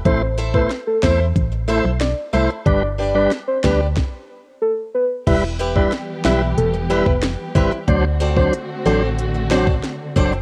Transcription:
<<
  \new Staff \with { instrumentName = "Soft synth lead" } { \time 4/4 \key e \phrygian \tempo 4 = 92 c''8 r16 b'16 r16 a'16 c''16 r4 r16 d''16 r16 e''16 r16 | d''8 r16 d''16 r16 c''16 b'16 r4 r16 a'16 r16 b'16 r16 | e''16 r8 d''16 r8 e''16 r16 a'16 r8 b'16 r8 c''16 r16 | d''16 r8 c''16 r8 a'16 r2 r16 | }
  \new Staff \with { instrumentName = "Steel-string acoustic guitar" } { \time 4/4 \key e \phrygian r8 <e' a' c'' e''>8 r8 <e' a' c'' e''>8 r8 <e' a' c'' e''>8 r8 <e' a' c'' e''>8 | r8 <d' g' b' d''>8 r8 <d' g' b' d''>8 r2 | r8 <e' g' b' e''>8 r8 <e' g' b' e''>8 r8 <e' g' b' e''>8 r8 <e' g' b' e''>8 | r8 <c' fis' a' d''>8 r8 <c' fis' a' d''>8 r8 <c' fis' a' d''>8 r8 <c' fis' a' d''>8 | }
  \new Staff \with { instrumentName = "Tonewheel organ" } { \time 4/4 \key e \phrygian <a e' c''>16 r8 <a e' c''>16 r8 <a e' c''>16 r8. <a e' c''>16 r8. <a e' c''>16 r16 | <g d' b'>16 r8 <g d' b'>16 r8 <g d' b'>16 r2 r16 | <g e' b'>16 r8 <g e' b'>16 r8 <g e' b'>16 r8. <g e' b'>16 r8. <g e' b'>16 r16 | <fis d' c''>16 r8 <fis d' c''>16 r8 <fis d' c''>16 r8. <fis d' c''>16 r8. <fis d' c''>16 r16 | }
  \new Staff \with { instrumentName = "String section" } { \time 4/4 \key e \phrygian r1 | r1 | <e g b g'>1 | <d a c' fis'>1 | }
  \new Staff \with { instrumentName = "FM bass" } { \clef bass \time 4/4 \key e \phrygian a,,4 r8 e,8 a,,8. b,,8 r16 c,16 r16 | g,,4 r8 d,8 r2 | e,,4 r8 b,,8 e,,8. f,,8 r16 g,,16 r16 | d,4 r8 a,,4. r8 fis,,8 | }
  \new DrumStaff \with { instrumentName = "Drums" } \drummode { \time 4/4 <hh bd>8. bd16 <hh sn>8 <bd sn>8 <hh bd>4 <hh sn>4 | <hh bd>4 <hh sn>8 <bd sn>8 <bd sn>4 r4 | <cymc hh bd>8. bd16 <hh sn>8 sn8 hh8. bd16 <hh sn>8 bd8 | <hh bd>8. bd16 hh4 hh8 sn16 bd16 <hh sn>8 bd8 | }
>>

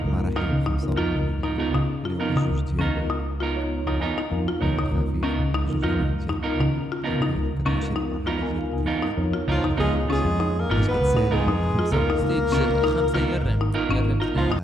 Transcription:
<<
  \new Staff \with { instrumentName = "Alto saxophone" } { \time 4/4 \key des \mixolydian \tempo 4 = 99 r1 | r1 | r1 | r2. r8 f'8 |
aes'8 aes'8. bes'8 ces''8. aes'4 bes'8~ | bes'2~ bes'8 r4 f'8 | }
  \new Staff \with { instrumentName = "Tine electric piano" } { \time 4/4 \key des \mixolydian << { r1 | r2 r8 aes''8 f''8 des''8 | r1 | r4. bes''16 aes''16 f''16 aes''16 f''16 ees''16 des''16 des''8. |
r1 | r1 | } \\ { <ces' ees' f' bes'>8. r8 <ces' ees' f' bes'>8. r8 <ces' ees' f' aes'>8 r8 <ces' ees' f' bes'>8~ | <ces' ees' f' bes'>16 r8 <ces' ees' f' bes'>8 r8 <ces' ees' f' des''>8. r8 <ces' ees' f' bes'>8 r8 | <ces' ees' f' bes'>8. r8 <ces' ees' f' bes'>8. r8 <ces' ees' f' bes'>8 r8 <ces' ees' f' bes'>8~ | <ces' ees' f' bes'>16 r8 <ces' ees' f' bes'>8 r8 <ces' ees' f' bes'>8. r8 <ces' ees' f' bes'>8 r8 |
<ces' ees' f' bes'>16 <ces' ees' f' des''>4 r2 r8. | <ces' ees' f' bes'>16 r16 <ces' ees' f' bes'>16 r16 <ces ees' f' bes'>8. r8. <ces' ees' f' bes'>16 <ces' ees' f' bes'>8. r8 | } >> }
  \new Staff \with { instrumentName = "Clean electric guitar" } { \time 4/4 \key des \mixolydian r8 <ces' ees' f' bes'>16 r8. <ces' ees' f' bes'>16 r8 <ees' f' bes'>16 <ces' ees' f' bes'>16 r8. <ces' ees' f' bes'>16 r16 | r8 <ces' ees' f' bes'>16 r8. <ces' ees' f' bes'>16 r8 <ees' f' bes'>16 <ces' ees' f' bes'>16 r8. <ces' ees' bes'>16 r16 | r8 <ces' ees' f' bes'>16 r8. <ces' ees' f' bes'>16 r8. <ces' ees' f' bes'>16 r8. <ces' ees' f' bes'>16 r16 | r8 <ces' ees' f' bes'>16 r8. <ces' ees' f' bes'>16 r8. <ces' ees' f' bes'>16 r8. <ces' ees' f' bes'>16 r16 |
<ces' ees' f'>16 r16 <ces' f'>16 r8. <ces' ees' f' bes'>16 r8. <ces' ees' f' bes'>16 r8. <ces' ees' f' bes'>16 r16 | r8 <ces' ees' f' bes'>16 r8. <ces' ees' f' bes'>16 r8. <ces' ees' f' bes'>16 r8 <ees' f' bes'>16 <ces' ees' bes'>16 r16 | }
  \new Staff \with { instrumentName = "Marimba" } { \time 4/4 \key des \mixolydian r8 ees'8 ees'8 f'8 r16 ees'8 ees'8 f'8 ees'16 | r8 des'8 ees'8 f'8 r16 ees'8 ees'8 f'8 ees'16 | r8 des'8 ees'8 f'8 r16 ees'8 ees'8 f'8 ees'16 | r8 des'8 ees'8 f'8 r16 ees'8 ees'8 f'8 ees'16 |
r8 des'8 ees'8 f'8 r16 ees'8 ees'8 f'8 ees'16 | r8 des'8 ees'8 f'8 r16 ees'8 des'8 f'8 ees'16 | }
  \new Staff \with { instrumentName = "Trombone" } { \clef bass \time 4/4 \key des \mixolydian r1 | r1 | r1 | r2. r8 f8 |
aes8 aes8. bes8 ces'8. aes4 bes8~ | bes2~ bes8 r4 f8 | }
  \new Staff \with { instrumentName = "Fingered electric bass" } { \clef bass \time 4/4 \key des \mixolydian des,8. des16 des,16 r16 f,16 des,4 des4 des16 | des,16 r16 des,2 r8 f,16 r16 des,16 r16 | des,8. des16 des,16 r16 f,16 des,4 des4 des16 | des,16 r16 des,2 r8 f,16 r16 des,16 r16 |
des,8 r16 f,8. aes,,16 r16 des,8 r16 f,8. des,8 | des,8 r16 des,8 r16 des,16 r16 aes,,8 r16 aes,,8 r16 des,16 r16 | }
>>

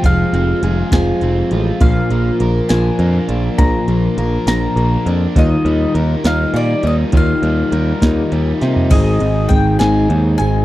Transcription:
<<
  \new Staff \with { instrumentName = "Mandolin" } { \time 6/8 \key ees \major \tempo 4. = 67 f''4. aes''4 r8 | f''4 r8 aes''4. | bes''4. bes''4 r8 | ees''4 r8 f''8 d''8 ees''8 |
f''2~ f''8 r8 | ees''4 g''8 aes''4 aes''8 | }
  \new Staff \with { instrumentName = "Overdriven electric guitar" } { \time 6/8 \key ees \major <f c' f' aes'>8 c'8 aes'8 f'8 c'8 f'8 | bes,8 bes8 bes'8 d'8 bes8 d'8 | bes,8 bes8 bes'8 d'8 bes8 d'8 | ees8 g8 bes'8 ees'8 g8 ees'8 |
ees8 g8 bes'8 ees'8 g8 ees'8 | <aes, ees aes c' ees' aes'>4. <aes, ees aes c' ees' aes'>4. | }
  \new Staff \with { instrumentName = "Steel-string acoustic guitar" } { \time 6/8 \key ees \major <f, c f aes c' f'>4 <f aes c' f'>8 <f, c f aes c' f'>4 <f aes c' f'>8 | <bes, f bes d' f'>4 <f bes d' f'>8 <bes, f bes d' f'>4 <bes d' f'>8 | <bes, f bes d' f'>4 <f bes d' f'>8 <bes, f bes d' f'>4 <bes d' f'>8 | <ees g bes ees' f'>4 <g bes ees' f'>8 <ees g bes ees' f'>4 <bes ees' f'>8 |
<ees g bes ees' f'>4 <g bes ees' f'>8 <ees g bes ees' f'>4 <bes ees' f'>8 | <aes, ees aes c' ees' aes'>8 <aes c' ees' aes'>8 <aes c' ees' aes'>8 <aes, ees aes c' ees' aes'>8 <aes c' ees' aes'>8 <aes c' ees' aes'>8 | }
  \new Staff \with { instrumentName = "Picked electric bass" } { \clef bass \time 6/8 \key ees \major f,,8 f,,8 f,,8 f,,8 f,,8 a,,8 | bes,,8 bes,,8 bes,,8 bes,,8 f,8 bes,,8 | bes,,8 bes,,8 bes,,8 bes,,8 bes,,8 f,8 | ees,8 ees,8 ees,8 ees,8 bes,8 ees,8 |
ees,8 ees,8 ees,8 ees,8 ees,8 c8 | aes,,8 aes,,8 aes,,8 aes,,8 ees,8 aes,,8 | }
  \new DrumStaff \with { instrumentName = "Drums" } \drummode { \time 6/8 <hh bd>8 hh8 hh8 <hh bd sn>8 hh8 hh8 | <hh bd>8 hh8 hh8 <hh sn>8 hh8 hh8 | <hh bd>8 hh8 hh8 <hh sn>8 hh8 hh8 | <hh bd>8 hh8 hh8 <hh sn>8 hh8 hh8 |
<hh bd>8 hh8 hh8 <hh bd sn>8 hh8 <hh sn>16 tomfh16 | <cymc hh bd>8 hh8 <hh bd>8 <hh sn>8 hh8 hh8 | }
>>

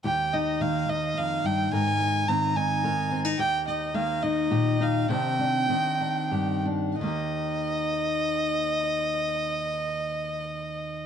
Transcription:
<<
  \new Staff \with { instrumentName = "Fiddle" } { \time 6/8 \key ees \major \tempo 4. = 68 g''8 ees''8 f''8 ees''8 f''8 g''8 | aes''4 bes''8 aes''4 r8 | g''8 ees''8 f''8 ees''4 f''8 | g''2~ g''8 r8 |
ees''2.~ | ees''2. | }
  \new Staff \with { instrumentName = "Steel-string acoustic guitar" } { \time 6/8 \key ees \major << { g'8 ees'8 bes2 | bes'8 ees'8 c'8 ees'8 bes'8 c'16 ees'16 | g'8 ees'8 bes8 ees'8 g'8 ees'8 | <ees c' d' g'>8 d'8 c'8 d'8 g'8 d'8 |
<ees bes ees' g'>2.~ | <ees bes ees' g'>2. | } \\ { ees,4 ees8 ees,8 f,8 g,8 | aes,4 ees4 ees4 | ees,4 ees4 bes,4 | c4 ees4 g,4 |
ees,2.~ | ees,2. | } >> }
>>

